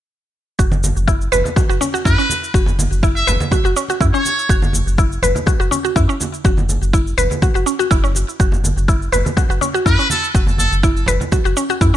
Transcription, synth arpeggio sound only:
0.59 0.71 F#4 medium
1.08 1.15 E4 loud
1.32 1.44 B4 loud
1.56 1.68 F#4 medium
1.69 1.80 F#4 medium
1.81 1.88 C#4 medium
1.94 2.05 F#4 medium
2.05 2.12 E4 loud
2.18 2.24 C#4 medium
2.54 2.66 F#4 medium
3.03 3.10 E4 loud
3.27 3.40 B4 loud
3.52 3.64 F#4 medium
3.65 3.76 F#4 medium
3.76 3.83 C#4 medium
3.90 4.00 F#4 medium
4.01 4.08 E4 medium
4.14 4.20 C#4 medium
4.49 4.61 F#4 medium
4.98 5.05 E4 loud
5.23 5.35 B4 loud
5.47 5.58 F#4 medium
5.60 5.71 F#4 medium
5.71 5.78 C#4 medium
5.85 5.95 F#4 medium
5.96 6.03 E4 loud
6.09 6.15 C#4 medium
6.45 6.56 F#4 medium
6.93 7.00 E4 medium
7.18 7.30 B4 loud
7.42 7.54 F#4 medium
7.55 7.66 F#4 medium
7.66 7.73 C#4 medium
7.79 7.90 F#4 medium
7.91 7.98 E4 medium
8.04 8.10 C#4 medium
8.40 8.51 F#4 medium
8.88 8.95 E4 loud
9.12 9.25 B4 medium
9.37 9.49 F#4 medium
9.50 9.61 F#4 medium
9.61 9.68 C#4 medium
9.74 9.85 F#4 medium
9.86 9.93 E4 loud
9.99 10.05 C#4 medium
10.35 10.46 F#4 medium
10.83 10.90 E4 loud
11.08 11.20 B4 medium
11.32 11.44 F#4 medium
11.45 11.56 F#4 medium
11.57 11.64 C#4 medium
11.70 11.81 F#4 medium
11.81 11.88 E4 loud

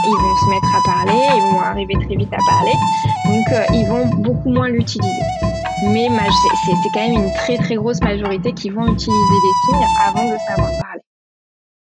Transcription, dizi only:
0.00 0.14 A5 medium
0.13 0.61 B5 medium
0.13 0.18 D6 medium
0.62 1.04 B5 medium
1.06 1.68 A5 medium
2.39 2.63 B5 medium
2.61 3.07 A5 medium
3.08 3.18 A5 medium
3.16 3.48 F#5 medium
3.47 4.13 E5 medium
5.01 5.22 F#5 medium
5.21 5.30 E5 medium
5.29 5.38 F#5 medium
5.36 5.65 E5 medium
5.64 6.08 F#5 medium
6.07 6.32 A5 medium
6.30 6.53 B5 medium
6.51 6.97 A5 medium
6.96 7.18 F#5 medium
7.16 7.59 E5 medium
9.09 9.75 B5 medium
9.73 10.14 A5 medium
10.15 10.33 F#5 medium
10.33 10.82 E5 medium
10.33 10.38 F#5 soft

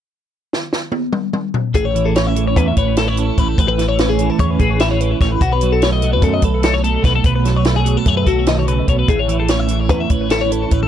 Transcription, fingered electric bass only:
1.74 2.56 A1 medium
2.56 2.74 E2 medium
2.76 3.30 A1 medium
3.38 3.55 A1 medium
3.58 4.29 A1 medium
4.39 4.57 E2 medium
4.59 5.13 A1 medium
5.20 5.38 A1 medium
5.41 6.22 B1 medium
6.22 6.40 F#2 medium
6.42 6.96 B1 medium
7.04 7.22 B1 medium
7.24 7.96 B1 medium
8.05 8.24 F#2 medium
8.26 8.80 B1 medium
8.87 9.05 B1 medium
9.08 9.89 A1 medium
9.89 10.08 E2 medium
10.10 10.64 A1 medium
10.71 10.87 A1 medium

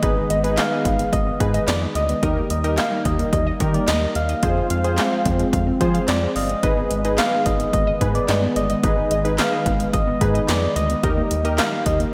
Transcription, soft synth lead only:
0.03 0.59 D#5 loud
0.58 1.12 F5 loud
1.13 1.64 D#5 loud
1.68 1.80 D5 medium
1.96 2.47 D#5 loud
2.50 2.79 D#5 loud
2.78 3.07 F5 loud
3.05 3.32 D#5 loud
3.33 3.76 D#5 loud
3.74 3.90 D5 medium
3.88 4.15 D#5 loud
4.16 4.67 F5 loud
4.71 5.77 F5 loud
6.08 6.38 D5 loud
6.36 7.20 D#5 loud
7.18 7.48 F5 loud
7.46 7.73 D#5 loud
7.74 8.16 D#5 loud
8.15 8.56 D5 loud
8.56 8.82 D#5 loud
8.84 9.40 D#5 loud
9.39 9.95 F5 loud
9.94 10.48 D#5 loud
10.49 10.78 D5 loud
10.76 11.58 D#5 loud
11.59 11.84 F5 loud
11.86 11.99 D#5 medium

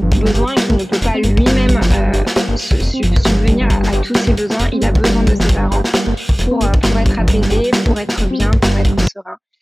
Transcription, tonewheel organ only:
0.02 0.11 F3 medium
0.12 0.33 G3 medium
0.34 0.44 G4 medium
0.57 0.68 G3 medium
0.69 0.77 A#3 medium
1.14 1.23 C4 loud
1.24 1.30 A#3 medium
1.46 1.67 G3 medium
1.69 1.80 G3 loud
1.82 1.90 F3 medium
1.91 2.12 G3 medium
2.13 2.23 G4 medium
2.36 2.47 G3 medium
2.49 2.56 A#3 medium
2.93 3.02 C4 loud
3.03 3.15 F3 medium
3.25 3.37 F3 medium
3.48 3.59 G3 medium
3.61 3.68 G3 medium
3.70 3.92 G3 medium
3.92 4.02 G4 medium
4.15 4.26 G3 medium
4.28 4.35 A#3 medium
4.72 4.81 C4 loud
4.82 4.88 A#3 medium
5.04 5.25 G3 medium
5.26 5.38 G3 loud
5.39 5.48 F3 medium
5.49 5.70 G3 medium
5.71 5.81 G4 medium
5.94 6.05 G3 medium
6.07 6.14 A#3 medium
6.51 6.60 C4 loud
6.61 6.67 A#3 medium
6.83 7.04 G3 medium
7.06 7.17 G3 loud
7.19 7.27 F3 medium
7.28 7.50 G3 medium
7.50 7.61 G4 medium
7.73 7.85 G3 medium
7.86 7.93 A#3 medium
8.30 8.39 C4 loud
8.40 8.46 A#3 medium
8.62 8.83 G3 medium
8.85 8.96 G3 loud
8.98 9.06 F3 medium

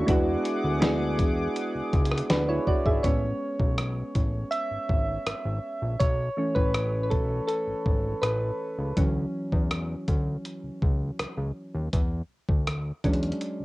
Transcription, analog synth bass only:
0.08 0.37 E2 loud
0.64 1.21 D2 loud
1.19 1.48 E2 medium
1.75 1.82 C#2 soft
1.93 2.22 C#2 loud
2.30 2.59 D2 loud
2.86 3.00 G#1 medium
3.04 3.33 A1 loud
3.60 4.03 B1 medium
4.15 4.44 A1 medium
4.71 4.78 G#1 soft
4.90 5.18 G#1 medium
5.27 5.34 G#1 soft
5.45 5.60 G#1 medium
5.82 5.97 A#1 medium
6.01 6.29 B1 loud
6.56 7.13 A1 loud
7.12 7.41 B1 medium
7.67 7.75 G#1 soft
7.86 8.15 G#1 medium
8.23 8.52 A1 medium
8.79 8.93 C#2 medium
8.97 9.26 D2 loud
9.53 9.96 E2 medium
10.08 10.37 D2 medium
10.64 10.71 C#2 soft
10.82 11.11 C#2 medium
11.19 11.26 C#2 soft
11.37 11.52 C#2 medium
11.74 11.89 D#2 medium
11.93 12.22 E2 loud
12.49 12.92 D2 medium
13.04 13.33 E2 medium
13.60 13.65 C#2 soft

